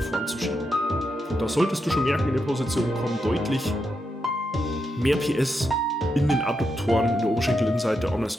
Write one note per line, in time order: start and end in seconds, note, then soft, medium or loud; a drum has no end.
0.00 2.14 D#3 medium
0.00 2.16 D#3 medium
0.00 2.14 A#3 medium
0.00 2.16 A#3 medium
0.00 2.15 D4 medium
0.00 2.16 D4 medium
0.00 2.16 F4 medium
0.00 2.15 G4 medium
0.00 0.14 G6 loud
0.00 closed hi-hat medium
0.13 0.68 F6 medium
0.13 closed hi-hat medium
0.31 0.36 D2 medium
0.31 closed hi-hat medium
0.42 0.66 D2 medium
0.42 snare loud
0.42 closed hi-hat medium
0.60 closed hi-hat medium
0.72 1.63 D#6 loud
0.72 closed hi-hat medium
0.90 0.99 C2 medium
0.90 kick medium
0.90 closed hi-hat soft
1.01 closed hi-hat medium
1.19 closed hi-hat medium
1.30 1.55 D2 medium
1.30 kick medium
1.30 closed hi-hat medium
1.49 closed hi-hat medium
1.59 1.67 D6 medium
1.59 snare loud
1.59 closed hi-hat medium
1.78 closed hi-hat medium
1.89 2.05 D#2 loud
1.89 3.92 D#6 medium
1.89 kick medium
1.89 closed hi-hat medium
2.08 2.17 G1 medium
2.08 closed hi-hat soft
2.18 2.43 G#1 loud
2.18 4.50 D#3 medium
2.18 4.50 G#3 medium
2.18 4.52 G#3 medium
2.18 4.50 C4 medium
2.18 4.52 D#4 medium
2.18 4.52 G4 medium
2.18 4.51 G4 medium
2.18 4.52 A#4 medium
2.18 4.52 C5 medium
2.18 kick loud
2.18 closed hi-hat medium
2.38 closed hi-hat medium
2.48 closed hi-hat medium
2.66 2.71 A#1 soft
2.66 kick medium
2.66 closed hi-hat medium
2.77 3.02 A#1 medium
2.77 snare loud
2.77 closed hi-hat medium
2.96 closed hi-hat medium
3.07 open hi-hat medium
3.25 3.34 G#1 loud
3.25 kick medium
3.25 closed hi-hat soft
3.36 3.51 G#2 loud
3.36 closed hi-hat medium
3.54 closed hi-hat medium
3.65 3.81 G#2 medium
3.65 kick medium
3.65 snare medium
3.65 closed hi-hat medium
3.84 3.93 G#1 medium
3.84 closed hi-hat medium
4.24 5.68 C6 loud
4.53 4.78 D#2 medium
4.53 6.85 D#3 medium
4.53 6.85 A#3 medium
4.53 6.86 D4 medium
4.53 6.86 G4 medium
4.53 kick loud
4.53 closed hi-hat medium
4.53 crash medium
4.73 closed hi-hat medium
4.84 closed hi-hat medium
5.02 5.06 D2 soft
5.02 kick medium
5.02 closed hi-hat medium
5.13 5.37 D2 medium
5.13 snare loud
5.13 closed hi-hat medium
5.31 closed hi-hat medium
5.42 open hi-hat medium
5.60 5.70 C2 loud
5.60 kick medium
5.60 closed hi-hat medium
5.71 6.32 A#5 loud
5.71 closed hi-hat medium
5.90 closed hi-hat medium
6.01 6.25 D2 medium
6.01 kick medium
6.01 snare medium
6.01 closed hi-hat medium
6.19 kick loud
6.19 closed hi-hat soft
6.29 6.85 G5 loud
6.29 snare loud
6.29 closed hi-hat medium
6.49 closed hi-hat soft
6.60 6.75 D#2 loud
6.60 kick medium
6.60 open hi-hat medium
6.78 6.87 G1 medium
6.78 closed hi-hat soft
6.88 7.14 G#1 loud
6.88 8.27 D#3 medium
6.88 8.27 G#3 medium
6.88 8.27 C4 medium
6.88 8.27 G4 medium
6.88 7.50 F5 loud
6.88 kick loud
6.88 closed hi-hat medium
7.08 closed hi-hat medium
7.19 closed hi-hat medium
7.37 7.42 G1 medium
7.37 kick medium
7.37 closed hi-hat medium
7.47 7.72 G1 medium
7.47 8.27 D#5 medium
7.47 snare loud
7.47 closed hi-hat medium
7.67 closed hi-hat medium
7.78 open hi-hat medium
7.96 8.05 F1 medium
7.96 kick medium
7.96 closed hi-hat medium
8.07 kick loud
8.07 closed hi-hat medium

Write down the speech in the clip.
vorn zu schieben. Und da solltest du schon merken, in der Position kommen deutlich mehr PS in den Adduktoren in der Oberschenkelinnenseite an, als